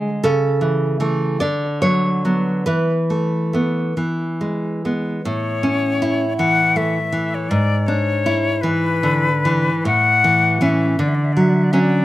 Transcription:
0.00 0.20 D3 medium
0.00 0.23 G#3 soft
0.23 1.39 C#3 medium
0.23 1.38 A4 medium
0.61 0.99 E3 soft
1.00 1.38 E3 soft
1.00 1.38 A3 medium
1.40 2.65 D3 medium
1.40 1.81 D5 medium
1.82 2.24 F#3 soft
1.82 2.65 C#5 medium
2.25 2.65 F#3 soft
2.25 2.65 B3 soft
2.66 3.92 E3 soft
2.66 3.92 B4 medium
3.10 3.52 A3 soft
3.53 3.93 A3 soft
3.53 3.93 B3 soft
3.97 5.19 E3 soft
4.41 4.84 G#3 soft
4.85 5.21 G#3 soft
4.85 5.21 B3 soft
5.24 7.46 A2 medium
5.24 6.33 C#5 medium
5.63 6.23 C#4 medium
6.02 6.60 E4 medium
6.38 6.97 E3 medium
6.38 6.78 F#5 loud
6.76 7.35 A3 medium
6.76 7.36 E5 medium
7.12 7.50 E3 medium
7.34 7.51 C#5 medium
7.49 9.81 G#2 medium
7.49 7.88 D5 loud
7.86 8.47 D4 medium
7.86 8.63 C#5 medium
8.26 8.87 E4 medium
8.61 9.27 E3 medium
8.61 9.84 B4 medium
9.03 9.69 D3 medium
9.45 9.85 E3 medium
9.85 10.96 A2 medium
9.85 10.64 F#5 loud
10.24 10.60 E3 medium
10.61 10.95 E3 medium
10.61 10.95 C#4 medium
10.61 11.02 E5 medium
10.99 12.05 D3 medium
10.99 11.10 D5 medium
11.08 11.16 E5 medium
11.14 11.26 D5 medium
11.24 11.34 E5 medium
11.33 11.42 D5 medium
11.37 11.72 F#3 medium
11.37 11.50 E5 medium
11.49 11.55 D5 medium
11.54 11.65 E5 medium
11.63 11.73 D5 medium
11.71 12.05 F#3 soft
11.71 12.05 C#4 medium
11.71 11.81 E5 medium
11.79 12.05 D5 medium

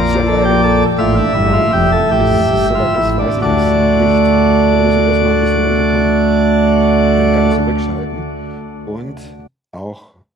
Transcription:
0.00 0.83 A#1 medium
0.00 0.84 A#2 medium
0.00 0.15 A#4 medium
0.00 0.83 D5 medium
0.27 0.43 A4 medium
0.45 0.60 G4 medium
0.64 0.85 A4 medium
0.99 1.21 A1 medium
0.99 1.21 A2 medium
0.99 1.14 F4 medium
0.99 3.08 E5 medium
1.16 1.32 D4 medium
1.35 1.58 G1 medium
1.35 1.59 G2 medium
1.35 1.51 E4 medium
1.53 1.70 F4 medium
1.73 1.97 F1 medium
1.73 1.97 F2 medium
1.73 1.90 G4 medium
1.92 2.10 A4 medium
2.11 2.37 A1 medium
2.11 2.37 A2 medium
2.11 2.66 G4 medium
2.53 2.80 G1 medium
2.53 2.81 G2 medium
2.75 2.94 F4 medium
2.96 3.25 A1 medium
2.96 3.24 A2 medium
2.96 3.16 E4 medium
3.19 3.39 D4 medium
3.42 7.51 D2 medium
3.42 7.52 D3 medium
3.42 7.54 A3 medium
3.42 7.55 D4 medium
3.42 7.52 F#4 medium
3.42 7.52 D5 medium

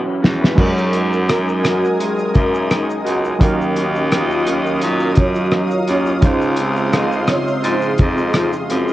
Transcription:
0.00 0.57 E3 medium
0.00 0.52 F#3 medium
0.00 0.53 C#4 medium
0.00 0.54 E4 medium
0.00 0.22 F#4 medium
0.00 0.54 G#4 medium
0.00 0.40 B4 medium
0.06 2.70 C#4 medium
0.22 0.51 E2 medium
0.22 0.93 F#4 medium
0.22 snare medium
0.41 0.65 B4 medium
0.41 snare medium
0.55 1.87 F#2 loud
0.55 3.40 F#3 medium
0.55 3.35 G#3 medium
0.55 3.36 C#4 medium
0.55 3.36 D#4 medium
0.55 3.37 F#4 medium
0.55 3.37 A#4 medium
0.55 6.18 D#5 medium
0.55 3.37 G#5 medium
0.55 3.37 D#6 medium
0.55 kick loud
0.55 crash loud
0.60 3.37 A#4 medium
0.78 shaker medium
0.93 1.63 F#4 medium
0.93 closed hi-hat medium
0.93 shaker medium
1.13 shaker medium
1.28 2.33 A#4 medium
1.28 cross-stick loud
1.28 closed hi-hat medium
1.28 shaker medium
1.48 shaker soft
1.63 3.04 F#4 medium
1.63 cross-stick medium
1.63 closed hi-hat medium
1.63 shaker medium
1.85 shaker medium
1.99 3.48 G#3 medium
1.99 closed hi-hat medium
1.99 shaker medium
2.19 shaker medium
2.34 2.92 F#2 loud
2.34 5.84 A#4 medium
2.34 kick medium
2.34 closed hi-hat soft
2.34 shaker medium
2.54 shaker medium
2.70 3.76 D#4 medium
2.70 cross-stick loud
2.70 closed hi-hat medium
2.70 shaker medium
2.90 shaker medium
3.05 3.33 C#2 medium
3.05 4.13 F#4 medium
3.05 closed hi-hat medium
3.05 shaker medium
3.25 shaker soft
3.39 4.78 D#2 loud
3.39 6.24 D#3 medium
3.39 6.18 F#3 medium
3.39 6.18 C#4 medium
3.39 6.19 D#4 medium
3.39 8.93 F5 medium
3.39 6.20 F5 medium
3.39 8.93 D#6 medium
3.39 kick loud
3.39 closed hi-hat medium
3.39 shaker medium
3.44 6.20 A#4 medium
3.61 shaker medium
3.76 4.48 C#4 medium
3.76 closed hi-hat medium
3.76 shaker medium
3.95 shaker soft
4.11 5.58 F4 medium
4.11 cross-stick loud
4.11 closed hi-hat medium
4.11 shaker medium
4.31 shaker soft
4.47 5.89 C#4 medium
4.47 closed hi-hat medium
4.47 shaker medium
4.66 shaker soft
4.81 5.19 A#2 loud
4.81 5.54 F#3 medium
4.81 closed hi-hat medium
4.81 shaker medium
5.00 5.17 C#4 medium
5.00 5.16 A#4 medium
5.00 shaker medium
5.15 5.74 F#2 loud
5.15 5.35 F4 medium
5.15 5.35 C#5 medium
5.15 kick medium
5.15 closed hi-hat soft
5.15 shaker medium
5.35 5.70 F#4 medium
5.35 5.69 D#5 medium
5.35 shaker medium
5.51 6.32 F#3 medium
5.51 cross-stick medium
5.51 closed hi-hat medium
5.51 shaker medium
5.70 6.20 F4 medium
5.70 6.19 C#5 medium
5.70 shaker medium
5.87 6.16 D#2 medium
5.87 6.59 C#4 medium
5.87 closed hi-hat medium
5.87 shaker medium
6.06 shaker medium
6.21 7.34 C#2 loud
6.21 8.93 C#3 medium
6.21 8.93 G#3 medium
6.21 8.93 D#4 medium
6.21 8.93 F4 medium
6.21 8.93 C6 medium
6.21 kick loud
6.21 closed hi-hat medium
6.21 shaker medium
6.26 8.93 C5 medium
6.42 shaker medium
6.56 7.29 C4 medium
6.56 closed hi-hat medium
6.56 shaker medium
6.76 shaker soft
6.92 7.98 D#4 medium
6.92 7.11 G#4 medium
6.92 7.11 F5 medium
6.92 cross-stick loud
6.92 closed hi-hat medium
6.92 shaker medium
7.11 7.27 D#5 medium
7.11 shaker soft
7.27 8.70 C4 medium
7.27 7.47 F4 medium
7.27 7.47 C#5 medium
7.27 cross-stick medium
7.27 closed hi-hat medium
7.27 shaker medium
7.47 7.62 D#5 medium
7.47 shaker soft
7.63 7.92 G#2 loud
7.63 8.34 F3 medium
7.63 7.82 D#4 medium
7.63 7.82 C5 medium
7.63 closed hi-hat medium
7.63 shaker medium
7.82 8.85 C4 medium
7.82 8.85 G#4 medium
7.82 shaker medium
7.98 8.56 F2 loud
7.98 8.93 D#4 medium
7.98 kick medium
7.98 closed hi-hat medium
7.98 shaker medium
8.18 shaker medium
8.34 8.93 F3 medium
8.34 cross-stick medium
8.34 closed hi-hat medium
8.34 shaker medium
8.53 shaker medium
8.70 8.93 F#2 medium
8.70 8.93 C4 medium
8.70 closed hi-hat medium
8.70 shaker medium
8.88 shaker soft

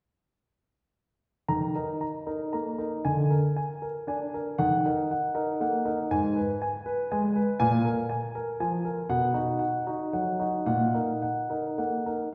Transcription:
1.48 1.74 D#3 medium
1.48 1.76 A#5 medium
1.75 2.03 D#4 soft
1.75 2.02 A#4 soft
2.01 2.28 A#5 soft
2.27 2.54 D#4 soft
2.27 2.54 A#4 soft
2.53 2.80 A#3 soft
2.53 2.80 A#5 soft
2.79 3.05 D#4 soft
2.79 3.05 A#4 soft
3.05 3.30 D3 soft
3.05 3.32 G#5 medium
3.31 3.58 A#4 soft
3.56 3.83 G#5 soft
3.82 4.09 A#4 soft
4.07 4.35 D4 soft
4.07 4.35 G#5 soft
4.34 4.60 A#4 soft
4.58 4.84 D#3 medium
4.58 4.86 F#5 medium
4.85 5.12 D#4 soft
4.85 5.12 A#4 soft
5.11 5.37 F#5 soft
5.35 5.62 D#4 soft
5.35 5.62 A#4 soft
5.60 5.87 A#3 soft
5.60 5.88 F#5 soft
5.85 6.11 D#4 soft
5.85 6.11 A#4 soft
6.11 6.36 G#2 medium
6.11 6.38 G#5 medium
6.36 6.63 B4 soft
6.62 6.88 G#5 medium
6.86 7.13 B4 medium
7.12 7.38 G#3 medium
7.12 7.37 G#5 medium
7.36 7.61 B4 medium
7.60 7.84 A#2 medium
7.60 7.86 G#5 medium
7.85 8.11 A#4 medium
8.09 8.36 G#5 medium
8.35 8.61 A#4 medium
8.60 8.86 F3 medium
8.60 8.86 G#5 medium
8.85 9.10 A#4 soft
9.10 9.34 B2 medium
9.10 9.36 F#5 medium
9.34 9.62 D#4 soft
9.34 9.62 F#4 soft
9.59 9.87 F#5 soft
9.87 10.14 D#4 soft
9.87 10.14 F#4 soft
10.13 10.41 F#3 soft
10.13 10.41 F#5 soft
10.39 10.67 D#4 soft
10.39 10.66 F#4 soft
10.66 10.93 A#2 medium
10.66 10.96 F#5 medium
10.94 11.24 D#4 soft
10.94 11.24 A#4 soft
11.22 11.52 F#5 soft
11.50 11.79 D#4 soft
11.50 11.79 A#4 soft
11.78 12.07 A#3 soft
11.78 12.07 F#5 soft
12.06 12.33 D#4 soft
12.06 12.33 A#4 soft

